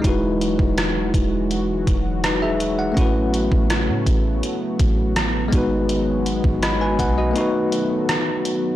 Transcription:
Already playing: analog synth pad G#3 B3
0.00 tine electric piano G#3 D#4
0.04 808-style bass E1, analog synth pad E3 F#3 F#4, tine electric piano E4 F#4, kick, closed hi-hat
0.09 tine electric piano B4
0.41 closed hi-hat
0.59 808-style bass E1, kick
0.78 cross-stick, closed hi-hat
1.14 808-style bass E1, kick, closed hi-hat
1.51 closed hi-hat
1.87 808-style bass E1, kick, closed hi-hat
2.24 tine electric piano D#4 B4, cross-stick, closed hi-hat
2.42 tine electric piano G#4 E5
2.60 closed hi-hat
2.79 tine electric piano F#5
2.92 tine electric piano A3 C#4
2.97 808-style bass A1, analog synth pad C#3 A3 B3, tine electric piano E4 F#4, kick, closed hi-hat
3.01 tine electric piano B4
3.34 closed hi-hat
3.52 808-style bass A1, kick
3.70 cross-stick, closed hi-hat
3.89 808-style bass A2
4.07 808-style bass A1, kick, closed hi-hat
4.43 closed hi-hat
4.79 808-style bass A1, kick, closed hi-hat
5.16 cross-stick, closed hi-hat
5.48 tine electric piano G#3 B3
5.53 808-style bass G#1, analog synth pad D#3 F#3 G#3 F#4, tine electric piano D#4 F#4, kick, closed hi-hat
5.58 tine electric piano B4
5.89 closed hi-hat
6.26 closed hi-hat
6.44 808-style bass G#1, kick
6.63 tine electric piano D#5 B5, cross-stick, closed hi-hat
6.81 tine electric piano B4 G#5
6.99 808-style bass B1, tine electric piano F#5, kick, closed hi-hat
7.18 tine electric piano F#4 D#5
7.31 tine electric piano A3 B3
7.35 analog synth pad A3, tine electric piano D#4 F#4, closed hi-hat
7.41 tine electric piano B4
7.72 closed hi-hat
8.09 cross-stick, closed hi-hat
8.45 closed hi-hat

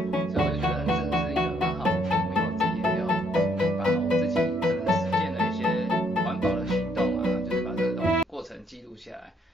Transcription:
Already playing: felt piano F#2 A3 F#4 A4 E5
0.13 cello E3, violin C#4
0.36 felt piano D2 D5, cello E3, violin F#4
0.63 cello E3, violin F#4
0.86 cello E3, felt piano A3 B4, violin F#4
1.12 cello E3, violin F#4
1.36 cello E3, violin F#4, felt piano F#4 E5
1.61 cello E3, violin F#4
1.85 felt piano F#2 C#5, cello E3, violin A4
2.11 cello E3, violin A4
2.36 cello E3, felt piano A3, violin A4
2.60 cello E3, violin A4
2.84 cello E3, felt piano F#4 E5, violin A4
3.09 cello E3, violin A4
3.34 felt piano G2 D5, cello E3, violin B4
3.59 cello E3, violin B4
3.85 cello E3, felt piano B3, violin B4
4.11 cello E3, violin B4
4.35 cello E3, felt piano E4 E5, violin B4
4.62 cello E3, violin B4
4.86 felt piano F#2 C#5, cello E3, violin A4
5.12 cello E3, violin A4
5.38 cello E3, felt piano A3, violin A4
5.64 cello E3, violin A4
5.90 cello E3, felt piano F#4 E5, violin A4
6.16 cello E3, violin A4
6.42 felt piano B1 D5, cello F#3, violin B4
6.68 cello F#3, violin B4
6.96 cello F#3, felt piano B3 C#5, violin B4
7.23 cello F#3, violin B4
7.51 cello F#3, felt piano F#4 B4, violin B4
7.77 cello F#3, violin B4
8.03 felt piano E2, cello E4, violin E4

